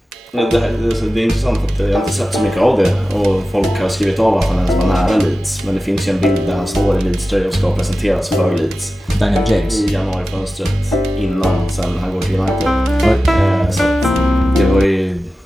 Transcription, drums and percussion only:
0.12 ride soft
0.51 hi-hat pedal soft
0.51 ride medium
0.91 ride soft
1.29 cross-stick soft
1.29 hi-hat pedal soft
1.29 ride soft
1.55 ride soft
1.68 ride soft
2.07 hi-hat pedal medium
2.07 ride soft
2.33 ride soft
2.85 cross-stick soft
2.85 hi-hat pedal soft
2.85 ride soft
3.11 ride soft
3.24 ride soft
3.64 hi-hat pedal soft
3.64 ride medium
3.89 ride soft
4.03 ride soft
4.41 cross-stick soft
4.41 hi-hat pedal soft
4.41 ride medium
4.67 ride soft
4.81 ride soft
4.94 snare soft
5.07 snare soft
5.20 hi-hat pedal soft
5.20 ride medium
5.59 ride soft
5.97 cross-stick soft
5.97 hi-hat pedal soft
5.97 ride soft
6.23 ride soft
6.36 ride soft
6.75 hi-hat pedal medium
6.75 ride medium
7.01 ride soft
7.14 ride soft
7.53 cross-stick soft
7.53 hi-hat pedal soft
7.53 ride soft
7.79 ride soft
7.92 ride soft
8.32 hi-hat pedal soft
8.32 ride medium
8.57 ride soft
8.71 ride soft
9.10 cross-stick soft
9.10 hi-hat pedal soft
9.10 ride medium
9.36 ride soft
9.49 ride soft
9.88 hi-hat pedal medium
9.88 ride medium
10.13 ride soft
10.27 ride soft
10.65 cross-stick soft
10.65 hi-hat pedal soft
10.65 ride medium
11.04 ride soft
11.43 hi-hat pedal soft
11.43 ride medium
11.69 ride soft
11.82 ride medium
12.22 cross-stick medium
12.22 hi-hat pedal soft
12.22 ride medium
12.47 ride soft
12.61 ride medium
12.86 ride soft
13.00 hi-hat pedal medium
13.00 ride medium
13.25 kick medium
13.25 ride medium
13.64 kick soft
13.77 cross-stick medium
13.77 hi-hat pedal soft
13.77 ride medium
14.03 ride soft
14.16 ride medium
14.42 kick medium
14.56 hi-hat pedal medium
14.56 ride medium
14.81 ride soft

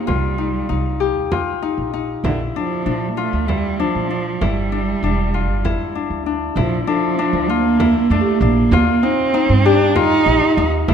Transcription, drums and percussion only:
0.08 frame drum medium
0.40 frame drum soft
1.32 frame drum medium
2.24 frame drum medium
2.56 frame drum soft
3.49 frame drum medium
4.42 frame drum medium
5.03 frame drum soft
5.65 frame drum medium
6.27 frame drum soft
6.57 frame drum medium
7.49 frame drum soft
7.80 frame drum medium
8.72 frame drum medium
9.96 frame drum medium
10.88 frame drum medium

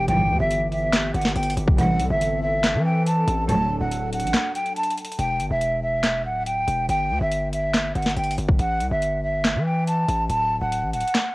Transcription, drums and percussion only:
0.08 closed hi-hat medium
0.51 closed hi-hat medium
0.72 closed hi-hat medium
0.93 snare loud
0.93 clap medium
0.93 closed hi-hat medium
1.15 closed hi-hat soft
1.22 snare medium
1.22 closed hi-hat soft
1.29 closed hi-hat medium
1.36 closed hi-hat medium
1.43 closed hi-hat medium
1.50 closed hi-hat medium
1.57 closed hi-hat medium
1.68 kick medium
1.78 closed hi-hat medium
2.00 closed hi-hat medium
2.21 closed hi-hat medium
2.64 snare loud
2.64 clap medium
2.64 closed hi-hat medium
3.06 closed hi-hat medium
3.27 closed hi-hat medium
3.49 closed hi-hat medium
3.91 closed hi-hat medium
4.12 closed hi-hat medium
4.20 closed hi-hat medium
4.27 closed hi-hat medium
4.34 snare loud
4.34 clap loud
4.34 closed hi-hat medium
4.55 closed hi-hat medium
4.66 closed hi-hat soft
4.76 closed hi-hat soft
4.83 closed hi-hat medium
4.90 closed hi-hat medium
4.98 closed hi-hat medium
5.05 closed hi-hat medium
5.12 closed hi-hat medium
5.19 closed hi-hat medium
5.40 closed hi-hat medium
5.61 closed hi-hat medium
6.04 snare loud
6.04 clap loud
6.04 closed hi-hat medium
6.47 closed hi-hat medium
6.68 closed hi-hat medium
6.89 closed hi-hat medium
7.32 closed hi-hat medium
7.53 closed hi-hat medium
7.74 snare loud
7.74 clap medium
7.74 closed hi-hat medium
7.95 closed hi-hat soft
8.03 snare medium
8.03 closed hi-hat soft
8.10 closed hi-hat medium
8.17 closed hi-hat medium
8.24 closed hi-hat medium
8.31 closed hi-hat medium
8.38 closed hi-hat medium
8.49 kick medium
8.59 closed hi-hat medium
8.80 closed hi-hat medium
9.02 closed hi-hat medium
9.44 snare loud
9.44 clap loud
9.44 closed hi-hat medium
9.87 closed hi-hat medium
10.08 closed hi-hat medium
10.29 closed hi-hat medium
10.72 closed hi-hat medium
10.93 closed hi-hat medium
11.00 closed hi-hat medium
11.07 closed hi-hat medium
11.15 snare loud
11.15 clap medium
11.15 closed hi-hat medium

